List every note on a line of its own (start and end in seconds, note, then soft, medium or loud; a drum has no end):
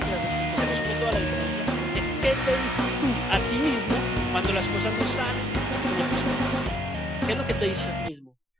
0.00 0.21 D#2 medium
0.00 0.55 D#3 medium
0.00 2.20 F#3 medium
0.00 0.30 F#3 loud
0.00 0.56 A#3 medium
0.00 0.30 A#3 loud
0.00 0.85 C#4 medium
0.00 0.29 D#4 loud
0.00 2.21 F5 medium
0.00 0.58 F5 loud
0.00 2.18 C#6 medium
0.00 kick loud
0.00 open hi-hat loud
0.29 0.50 D#2 medium
0.29 0.57 F#3 medium
0.29 0.57 A#3 medium
0.29 0.58 D#4 medium
0.29 open hi-hat medium
0.56 0.77 D#2 loud
0.56 1.10 D#3 medium
0.56 0.86 F#3 medium
0.56 0.84 A#3 medium
0.56 0.83 D#4 medium
0.56 1.14 D#5 loud
0.56 snare loud
0.56 open hi-hat medium
0.84 1.05 D#2 medium
0.84 1.11 F#3 medium
0.84 1.11 A#3 medium
0.84 1.13 D#4 medium
0.84 open hi-hat medium
1.11 1.51 D#2 loud
1.11 1.66 D#3 medium
1.11 1.41 F#3 loud
1.11 1.39 A#3 loud
1.11 1.39 D#4 loud
1.11 1.68 C#5 loud
1.11 kick loud
1.11 open hi-hat medium
1.40 1.68 F#3 medium
1.40 1.68 A#3 medium
1.40 1.69 D#4 medium
1.40 open hi-hat medium
1.67 1.87 D#2 medium
1.67 2.22 D#3 medium
1.67 1.98 F#3 medium
1.67 1.96 A#3 medium
1.67 2.24 C#4 medium
1.67 1.96 D#4 medium
1.67 2.25 F4 medium
1.67 snare loud
1.67 open hi-hat medium
1.94 2.14 D#2 medium
1.94 2.24 F#3 medium
1.94 2.22 A#3 medium
1.94 2.24 D#4 medium
1.94 kick medium
1.94 open hi-hat medium
2.23 2.43 B1 medium
2.23 2.77 B2 loud
2.23 2.51 F#3 loud
2.23 2.51 B3 loud
2.23 2.82 D#4 medium
2.23 2.49 D#4 loud
2.23 4.43 D#5 medium
2.23 4.43 A#5 medium
2.23 kick loud
2.23 crash loud
2.49 2.69 B1 medium
2.49 2.79 F#3 medium
2.49 2.80 B3 medium
2.49 2.81 D#4 medium
2.49 open hi-hat medium
2.75 2.96 B1 medium
2.75 3.32 B2 medium
2.75 3.08 F#3 medium
2.75 snare loud
2.75 open hi-hat medium
2.80 3.07 B3 medium
2.80 3.06 D#4 medium
2.80 3.07 F#4 medium
3.05 3.25 B1 medium
3.05 3.33 F#3 medium
3.05 3.34 B3 medium
3.05 3.33 D#4 medium
3.05 open hi-hat medium
3.33 3.73 B1 medium
3.33 3.88 B2 medium
3.33 3.62 F#3 loud
3.33 3.61 B3 medium
3.33 3.60 D#4 loud
3.33 3.91 A#4 loud
3.33 kick loud
3.33 open hi-hat medium
3.61 3.89 F#3 medium
3.61 3.89 B3 medium
3.61 3.89 D#4 medium
3.61 snare soft
3.61 open hi-hat medium
3.88 4.08 B1 medium
3.88 4.43 B2 medium
3.88 4.18 F#3 medium
3.88 4.15 B3 medium
3.88 4.14 D#4 medium
3.88 4.48 F#4 loud
3.88 snare loud
3.88 open hi-hat medium
4.16 4.36 G1 medium
4.16 4.44 F#3 medium
4.16 4.46 A#3 medium
4.16 4.43 B3 medium
4.16 4.43 D#4 medium
4.16 kick medium
4.16 open hi-hat medium
4.43 4.64 G#1 medium
4.43 5.00 G#2 loud
4.43 4.97 D#3 loud
4.43 4.72 F#3 medium
4.43 4.72 G#3 loud
4.43 4.71 B3 medium
4.43 4.70 D#4 loud
4.43 5.59 F4 loud
4.43 6.64 G#4 medium
4.43 6.64 G#5 medium
4.43 kick loud
4.43 open hi-hat medium
4.71 4.91 G#1 medium
4.71 5.26 F#3 medium
4.71 4.99 G#3 medium
4.71 4.99 B3 medium
4.71 5.00 D#4 medium
4.71 open hi-hat medium
4.98 5.19 G#1 medium
4.98 5.53 G#2 medium
4.98 5.54 D#3 medium
4.98 5.28 G#3 medium
4.98 5.26 B3 medium
4.98 5.25 D#4 medium
4.98 snare loud
4.98 open hi-hat medium
5.26 5.47 G#1 medium
5.26 5.54 D#3 medium
5.26 5.53 F#3 medium
5.26 5.54 G#3 medium
5.26 5.54 B3 medium
5.26 5.55 D#4 medium
5.26 open hi-hat medium
5.53 5.94 G#1 loud
5.53 6.10 G#2 medium
5.53 6.08 D#3 loud
5.53 6.66 F#3 medium
5.53 5.84 G#3 loud
5.53 5.83 B3 loud
5.53 5.81 D#4 loud
5.53 6.40 D#4 medium
5.53 kick loud
5.53 snare medium
5.70 snare medium
5.83 6.09 G#3 medium
5.83 6.10 B3 medium
5.83 6.10 D#4 medium
5.83 snare medium
5.98 snare medium
6.09 6.31 G#1 medium
6.09 6.63 G#2 medium
6.09 6.64 D#3 medium
6.09 6.37 G#3 medium
6.09 6.37 B3 medium
6.09 6.36 D#4 medium
6.09 snare medium
6.26 snare medium
6.37 6.59 G#1 medium
6.37 6.65 D#3 medium
6.37 6.65 G#3 medium
6.37 6.65 B3 medium
6.37 6.64 D#4 medium
6.37 snare loud
6.53 snare loud
6.64 6.90 F#1 medium
6.64 7.47 F#2 medium
6.64 7.47 C#3 medium
6.64 7.50 F#3 medium
6.64 7.48 A#3 medium
6.64 7.48 C#4 loud
6.64 kick loud
6.64 closed hi-hat medium
6.68 6.96 F5 medium
6.94 7.18 D#2 medium
6.94 7.25 D#5 medium
6.94 closed hi-hat medium
7.21 7.46 F#1 medium
7.21 8.08 C#4 medium
7.21 7.80 C#5 medium
7.21 snare loud
7.21 closed hi-hat medium
7.49 7.73 F#1 medium
7.49 8.08 F#2 medium
7.49 8.08 C#3 medium
7.49 8.08 F#3 medium
7.49 8.08 A#3 medium
7.49 8.08 C#4 medium
7.49 kick medium
7.49 closed hi-hat medium
7.77 8.01 C#2 medium
7.77 8.08 F5 loud
7.77 closed hi-hat medium
8.05 8.08 A#1 medium
8.05 8.08 A#3 medium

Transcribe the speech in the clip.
en que, se resume toda la diferencia, es qué te dices tú a ti mismo cuando las cosas no salen como tú esperas. ¿Qué es lo que te dices a ti mismo?